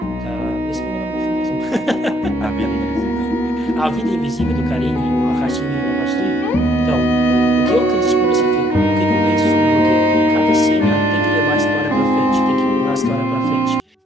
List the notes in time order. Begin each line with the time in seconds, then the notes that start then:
0.01 B1 D#4
0.39 B3 D#4 F#4
0.75 B3 D#4 F#4
1.13 B3 D#4 F#4
1.49 B3 D#4 F#4
1.86 B3 D#4 F#4
2.23 C#2 C#4 A#4
2.58 A#3 E4 F#4
2.95 A#3 E4 F#4
3.04 B3
3.31 A#3 E4 F#4
3.67 A#3 E4 F#4
3.85 A#3
4.03 A#3 E4 F#4
4.39 D#2 B3 B4
4.75 B3 D#4 F#4
4.95 G#4
5.11 B3 D#4 F#4
5.47 B3 C#4 D#4 F#4
5.83 B3 D#4 F#4
6.17 B3 D#4 F#4
6.54 D#2 B3 D#5
6.92 B3 D#4 F#4
7.30 B3 D#4 F#4
7.67 B3 D#4 F#4 C#5
8.04 B3 D#4 F#4
8.23 B4
8.39 B3 D#4 F#4
8.74 G2 D#4 A#4
9.10 A#3 D#4 G4
9.44 A#3 D#4 G4
9.78 A#3 D#4 G4 C5
10.13 A#3 D#4 G4
10.33 A#4
10.48 A#3 D#4 G4
10.83 G#2 D4 F4
11.18 G#3 D#4 F4
11.54 G#3 D#4 F4
11.91 G#3 C4 D#4 F4 G#4
12.28 G#3 D#4 F4
12.47 G4
12.66 G#3 D#4 F4
13.04 A#2 C4 F4
13.43 F3 D4 F4